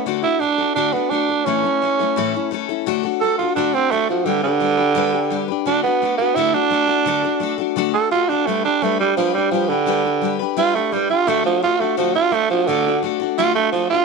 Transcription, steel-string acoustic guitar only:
\new Staff \with { instrumentName = "Steel-string acoustic guitar" } { \time 4/4 \key d \major \tempo 4 = 171 <d a d' fis' a'>8 <d' fis' a'>8 <a d' fis' a'>8 <d' fis' a'>8 <d a d' fis' a'>8 <d' fis' a'>8 <a d' fis' a'>8 <d' fis' a'>8 | <a, e a cis' e' a'>8 <a cis' e' a'>8 <a cis' e' a'>8 <a cis' e' a'>8 <a, e a cis' e' a'>8 <a cis' e' a'>8 <a cis' e' a'>8 <a cis' e' a'>8 | <d a d' fis' a'>8 <d' fis' a'>8 <a d' fis' a'>8 <d' fis' a'>8 <d a d' fis' a'>8 <d' fis' a'>8 <a d' fis' a'>8 <d' fis' a'>8 | <g d' g' b'>8 <d' g' b'>8 <g d' g' b'>8 <d' g' b'>8 <g d' g' b'>8 <d' g' b'>8 <g d' g' b'>8 <d' g' b'>8 |
<d a d' fis' a'>8 <d' fis' a'>8 <a d' fis' a'>8 <d' fis' a'>8 <d a d' fis' a'>8 <d' fis' a'>8 <a d' fis' a'>8 <d' fis' a'>8 | <d a d' fis' a'>8 <d' fis' a'>8 <a d' fis' a'>8 <d' fis' a'>8 <d a d' fis' a'>8 <d' fis' a'>8 <a d' fis' a'>8 <d' fis' a'>8 | <g d' g' b'>8 <d' g' b'>8 <g d' g' b'>8 <d' g' b'>8 <g d' g' b'>8 <d' g' b'>8 <g d' g' b'>8 <d' g' b'>8 | <g d' g' b'>8 <d' g' b'>8 <g d' g' b'>8 <d' g' b'>8 <g d' g' b'>8 <d' g' b'>8 <g d' g' b'>8 <d' g' b'>8 |
<d a d' fis' a'>8 <d' fis' a'>8 <a d' fis' a'>8 <d' fis' a'>8 <d a d' fis' a'>8 <d' fis' a'>8 <a d' fis' a'>8 <d' fis' a'>8 | <d a d' fis' a'>8 <d' fis' a'>8 <a d' fis' a'>8 <d' fis' a'>8 <d a d' fis' a'>8 <d' fis' a'>8 <a d' fis' a'>8 <d' fis' a'>8 | }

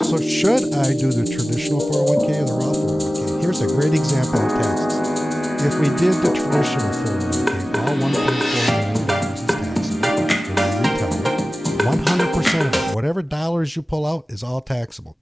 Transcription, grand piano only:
\new Staff \with { instrumentName = "Grand piano" } { \time 4/4 \key ees \major \tempo 4 = 111 << { r2. r16 bes'16 c''16 d''16~ | d''16 r2. r8. | r1 | r1 |
r1 | r1 | } \\ { <ees bes d' f' g'>1 | <aes, bes c' ees' g'>1 | <e, gis b dis' fis'>2.~ <e, gis b dis' fis'>8 <e, gis b dis' fis'>8 | <b, ais cis' dis' fis'>2. <b, ais cis' dis' aes'>4 |
r1 | r1 | } >> }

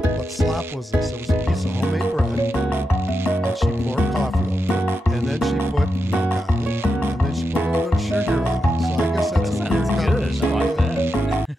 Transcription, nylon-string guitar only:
\new Staff \with { instrumentName = "Nylon-string guitar" } { \time 4/4 \key fis \mixolydian \tempo 4 = 168 << { <b dis' gis'>8 r8 <b dis' gis'>8 r4 <b dis' gis'>8 r8 <b dis' gis'>8 | r1 | r1 | r1 |
r2 r8 cis''8 fis''4 | r1 | r1 | r1 | } \\ { r1 | r4 <ais cis' fis'>8 r4. <ais cis' fis'>8 r8 | r4 <ais cis' fis'>8 r4. <ais cis' fis'>8 r8 | r4 <ais cis' fis'>8 r4. <ais cis' fis'>8 r8 |
r4 <ais cis' fis'>8 r4. <ais cis' fis'>8 r8 | r4 <b e' gis'>8 r4. <b e' gis'>8 r8 | r4 <b e' gis'>8 r4. <b e' gis'>8 r8 | r4 <cis' e' gis'>8 r4. <cis' e' gis'>8 r8 | } >> }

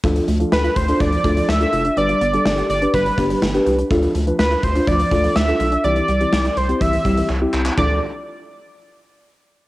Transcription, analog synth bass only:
\new Staff \with { instrumentName = "Analog synth bass" } { \clef bass \time 4/4 \key d \dorian \tempo 4 = 124 d,8 d,8 d,8 d,8 d,8 d,8 d,8 f,,8 | g,,8 g,,8 g,,8 g,,8 g,,8 g,,8 g,,8 c,8 | d,8 d,8 d,8 d,8 d,8 d,8 d,8 b,,8 | c,8 c,8 c,8 c,8 c,8 c,8 c,8 c,8 |
d,8 r2. r8 | }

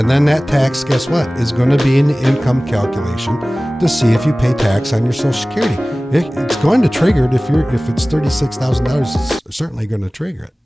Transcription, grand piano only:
<<
  \new Staff \with { instrumentName = "Grand piano" } { \time 4/4 \key f \minor \tempo 4 = 102 << { r1 | r4. bes''8 g''8 f''8 ees''8 des''8 | r1 | r2. ees''16 g''16 aes''8 | } \\ { r8 <c' f'>16 <aes c' ees'>16 r8 <c' f'>16 <aes c' f'>16 r8 <c' f'>16 <aes c' f'>16 r8 <c' f'>16 <aes c' ees'>16 | r8 <ees' f'>16 <g ees' g'>16 r8 <ees' f'>16 <g ees' f'>16 r8 <ees' f'>16 <g ees' f'>16 r8 <ees' f'>16 <g ees' g'>16 | r8 <ees' f'>16 <des' ees' f'>16 r8 <ees' aes'>16 <des' ees' f'>16 r8 <ees' g'>16 <des' ees' f'>16 r8 <ees' f'>16 <des' ees' f'>16 | r8 <c' g'>16 <aes c' g'>16 r8 <c' g'>16 <aes c' g'>16 r8 <c' g'>16 <aes c' g'>16 r8 <c' g'>16 <aes c' g'>16 | } >> }
  \new Staff \with { instrumentName = "Grand piano" } { \clef bass \time 4/4 \key f \minor f,4 c4 f,4 c4 | ees,4 bes,4 ees,4 bes,4 | des4 aes,4 des4 aes,4 | aes,4 ees,4 aes,4 ees,4 | }
>>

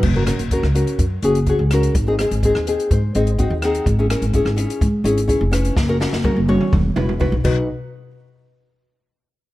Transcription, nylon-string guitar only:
\new Staff \with { instrumentName = "Nylon-string guitar" } { \time 4/4 \key fis \mixolydian \tempo 4 = 125 << { r1 | r4. gis'8 bis'8 dis''8 dis''8 fis''8 | r1 | r1 |
r1 | } \\ { r16 <cis' fis' ais'>16 <cis' fis' ais'>16 r16 <cis' fis' ais'>16 r16 <cis' fis' ais'>8 r8 <cis' fis' gis'>16 r16 <cis' fis' gis'>16 r16 <cis' fis' ais'>8 | r16 <bis dis' gis'>16 <bis dis' gis'>16 r16 <bis dis' gis'>16 r16 <bis dis' gis'>8 r8 <bis dis' gis'>16 r16 <bis dis' fis'>16 r16 <bis dis' gis'>8 | r16 <cis' e' gis'>16 <cis' e' ais'>16 r16 <cis' e' gis'>16 r16 <cis' e' gis'>8 r8 <cis' e' gis'>16 r16 <cis' e' gis'>16 r16 <cis' e' b'>8 | r16 <cis' fis' ais'>16 <cis' fis' ais'>16 r16 <cis' fis' ais'>16 r16 <cis' fis' cis''>8 r8 <e' fis' b'>16 r16 <e' fis' b'>16 r16 <dis' fis' b'>8 |
r1 | } >> }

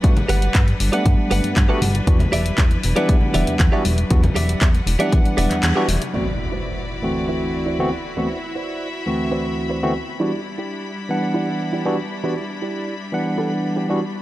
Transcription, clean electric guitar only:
\new Staff \with { instrumentName = "Clean electric guitar" } { \time 4/4 \key e \minor \tempo 4 = 118 r8 <g' b' fis''>8 r8. <g' b' fis''>16 r8 <g' b' fis''>8 r16 <g' b' fis''>8 r16 | r8 <g' d'' e''>8 r8. <g' d'' e''>16 r8 <g' d'' e''>8 r16 <g' d'' e''>8 r16 | r8 <g' d'' e''>8 r8. <g' d'' e''>16 r8 <g' d'' e''>8 r16 <g' d'' e''>8 r16 | <e' fis' b' c'' d''>8 r16 <e' fis' b' c'' d''>8. r8. <e' fis' b' c'' e''>16 r8 <e' fis' b' c'' d''>8 r8 |
<e' fis' b' c'' d''>8 r16 <e' fis' b' c'' d''>8. r8. <e' fis' b' c'' d''>16 r8 <e' fis' b' c'' d''>8 r8 | <e' g' d''>8 r16 <e' g' d''>8. r8. <e' g' d''>16 r8 <e' g' d''>8 r8 | <e' g' d''>8 r16 <e' g' d''>8. r8. <e' g' a'>16 r8 <e' g' d''>8 r8 | }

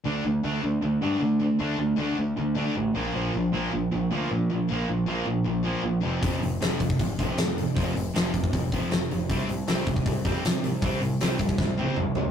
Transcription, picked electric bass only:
\new Staff \with { instrumentName = "Picked electric bass" } { \clef bass \time 4/4 \key d \minor \tempo 4 = 156 d,8 d,8 d,8 d,8 d,8 g,8 d4 | d,8 d,8 d,8 d,8 d,4 a,,8 bes,,8 | bes,,8 bes,,8 bes,,8 bes,,8 bes,,8 d,8 bes,4 | bes,,8 bes,,8 bes,,8 bes,,8 bes,,4 bes,,8 f,,8 |
f,,8 f,,8 f,,8 f,,8 f,,8 bes,,8 f,4 | f,,8 f,,8 f,,8 f,,8 f,,4 f,,8 f,,8 | c,8 c,8 c,8 c,8 c,8 f,8 c4 | c,8 c,8 c,8 c,8 c,4 c,8 c,8 | }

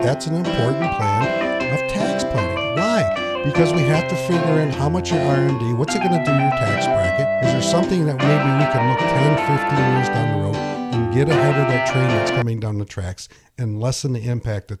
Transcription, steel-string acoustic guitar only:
\new Staff \with { instrumentName = "Steel-string acoustic guitar" } { \time 4/4 \key c \major \tempo 4 = 154 << { r4 <e g c' e'>8 <c' e'>8 r4 <e g c' e'>8 <c' e'>8 | r4 <e g c' e'>8 <c' e'>8 r2 | r4 <f a c' f'>8 <c' f'>8 r4 <f a c' f'>8 <c' f'>8 | r4 <f a c' f'>8 <c' f'>8 r2 |
r4 <e g c' e'>8 <c' e'>8 r4 <e g c' e'>4 | r4 <e g c' e'>8 <c' e'>8 r4 <e g c' e'>8 <c' e'>8 | r4 <d g b g'>4 r4 <d g b g'>8 <b g'>8 | r4 <f a c' f'>8 <c' f'>8 r4 <f a c' f'>8 <c' f'>8 | } \\ { c2 g,2 | c2 a,4 g,4 | f,2 c2 | f,2 a,4 b,4 |
c2 g,2 | c2 g,2 | g,2 d2 | f,2 c2 | } >> }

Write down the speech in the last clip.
That's an important plan of tax planning. Why? Because we have to figure in how much your RMD, what's it going to do your tax bracket? Is there something that maybe we can look 10, 15 years down the road and get ahead of that train that's coming down the tracks and lessen the impact of